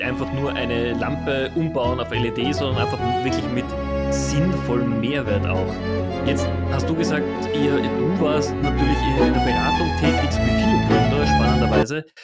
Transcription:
0.05 double bass section E1, viola section C#4, cello section C#4, violin section E5 A5
0.95 double bass section E1, viola section B3, violin section E5 G#5
1.84 double bass section E1, cello section E2, viola section E4, violin section E4 E5
2.12 double bass section A1, cello section A2, violin section A4 A5, viola section A4
2.41 double bass section F#1, cello section F#2, violin section F#4 F#5, viola section F#4
2.55 cello section E2, viola section E4, violin section E4 E5
2.70 double bass section G#1, cello section G#2, viola section G#4, violin section G#4 G#5
2.98 double bass section F#1, cello section F#2, viola section F#4, violin section F#4 F#5
3.26 double bass section E1, cello section E2, viola section E4, violin section E4 E5
3.40 cello section D2, viola section D4, violin section D4 D5
3.55 cello section C#2, double bass section C#2, viola section C#4, violin section C#4 C#5
5.24 double bass section F#1, cello section F#2, viola section A3 C#4, violin section A3 A4 C#5
5.39 viola section F#3 A3, violin section C#4 F#4
5.54 violin section A3 A4 F#5, viola section A3 C#4
5.68 viola section F#3 A3, violin section C#4 F#4 E5
5.81 viola section A3 C#4, violin section A3 A4 D5
5.96 viola section F#3 A3, violin section C#4 F#4 C#5
6.09 double bass section F1, cello section F2, viola section F3 C#4, violin section F4 G#4 F5
6.25 viola section G#3 F4, violin section C#4 F4 C#5
6.38 viola section F3 C#4, violin section F4 G#4 D5
6.52 viola section G#3 F4, violin section C#4 F4
6.66 viola section F3 C#4, violin section F4 G#4 C#5
6.79 viola section G#3 F4, violin section C#4 F4 B4
6.93 double bass section F#1, cello section F#2, violin section A3 A4, viola section A3 C#4
7.07 viola section F#3 A3, violin section C#4 F#4
7.21 violin section A3 A4, viola section A3 C#4
7.34 viola section F#3 A3, violin section C#4 F#4
7.48 violin section A3 A4, viola section A3 C#4
7.62 viola section F#3 A3, violin section C#4 F#4
7.76 violin section A3 A4, viola section A3 C#4
7.90 viola section F#3 A3, violin section C#4 F#4
8.04 violin section A3 A4, viola section A3 C#4
8.18 viola section F#3 A3, violin section C#4 F#4
8.32 violin section A3 A4, viola section A3 C#4
8.46 viola section F#3 A3, violin section C#4 F#4
8.61 double bass section B1, cello section B2, violin section F#5
8.79 violin section G#5
8.91 violin section A5
9.17 viola section F#3 B3, violin section D#4 B4 G#5
9.34 violin section F#5
9.46 double bass section E1, cello section E2, violin section A5
9.75 violin section G#5
10.03 viola section E3 B3, violin section E4 B4 F#5
10.20 violin section D5
10.31 double bass section A1, cello section A2, violin section E5
10.63 violin section A5
10.89 viola section E3 C#4, violin section G4 A4 F#5
11.05 violin section E5
11.16 cello section D2, double bass section D2, violin section G#5
11.46 violin section F#5
11.73 viola section D3 D4, violin section F#4 A4 A5

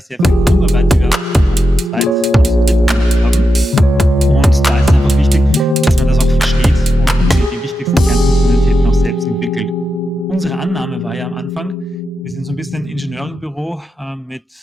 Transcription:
0.19 tine electric piano F3 F4
0.25 808-style bass F1, tine electric piano G4, kick, closed hi-hat
0.29 tine electric piano G#4
0.47 808-style bass F1, kick, closed hi-hat
0.68 closed hi-hat
0.91 808-style bass F1, kick, closed hi-hat
1.12 clap, closed hi-hat
1.35 808-style bass F1, kick, closed hi-hat
1.57 closed hi-hat
1.79 closed hi-hat
1.97 tine electric piano A#3 F4
2.01 tine electric piano G#4, closed hi-hat
2.06 tine electric piano C#5
2.24 closed hi-hat
2.34 808-style bass A#1, kick
2.45 closed hi-hat
2.68 closed hi-hat
2.89 clap, closed hi-hat
3.11 closed hi-hat
3.33 closed hi-hat
3.55 open hi-hat
3.73 tine electric piano C#3 G#3
3.78 808-style bass C#2, tine electric piano F4, kick, closed hi-hat
3.83 tine electric piano C#5
4.00 808-style bass C#2, kick, closed hi-hat
4.21 closed hi-hat
4.44 808-style bass C#2, kick, closed hi-hat
4.65 clap, closed hi-hat
4.88 808-style bass C#2, kick, closed hi-hat
5.10 closed hi-hat
5.32 closed hi-hat
5.50 tine electric piano D#3 A#3
5.54 tine electric piano G4, closed hi-hat
5.60 tine electric piano C5
5.76 closed hi-hat
5.83 808-style bass D#1, kick, closed hi-hat
5.91 closed hi-hat
5.98 closed hi-hat
6.21 closed hi-hat
6.42 clap, closed hi-hat
6.64 808-style bass D#1, kick, closed hi-hat
6.86 closed hi-hat
7.08 clap, closed hi-hat
7.21 tine electric piano F3
7.27 808-style bass F1, tine electric piano C4, kick, snare
7.34 tine electric piano G4
7.40 tine electric piano G#4
7.87 tine electric piano F3
7.93 808-style bass F1, tine electric piano C4, kick, crash
8.00 tine electric piano G4
8.07 tine electric piano G#4

